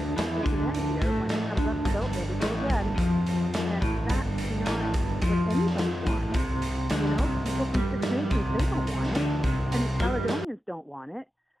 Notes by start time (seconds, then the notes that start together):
Already playing: D2 D3
0.16 E2 E3, snare, closed hi-hat
0.43 D2 D3, kick, closed hi-hat
0.74 closed hi-hat
1.01 A2 A3, kick, closed hi-hat
1.29 snare, closed hi-hat
1.57 D2 D3, kick, closed hi-hat
1.85 G1 G2, kick, closed hi-hat
2.00 snare
2.13 closed hi-hat
2.40 A1 A2, snare, closed hi-hat
2.69 G1 G2, kick, snare, closed hi-hat
2.96 F2 F3, kick, closed hi-hat
3.26 closed hi-hat
3.54 snare, closed hi-hat
3.81 A1 A2, kick, closed hi-hat
4.09 G1 G2, kick, closed hi-hat
4.38 closed hi-hat
4.66 A1 A2, snare, closed hi-hat
4.94 G1 G2, kick, closed hi-hat
5.22 F2 F3, kick, closed hi-hat
5.50 closed hi-hat
5.66 snare
5.78 snare, closed hi-hat
6.06 A1 A2, kick, closed hi-hat
6.34 C2 C3, kick, closed hi-hat
6.62 closed hi-hat
6.90 D2 D3, snare, closed hi-hat
7.05 snare
7.18 C2 C3, kick, closed hi-hat
7.46 closed hi-hat
7.74 G2 G3, kick, closed hi-hat
8.02 snare, closed hi-hat
8.31 C2 C3, kick, closed hi-hat
8.59 C2 C3, kick, closed hi-hat
8.87 closed hi-hat
9.03 snare
9.15 D2 D3, snare, closed hi-hat
9.44 C2 C3, kick, closed hi-hat
9.72 closed hi-hat
10.00 G2 G3, kick, closed hi-hat
10.28 snare, closed hi-hat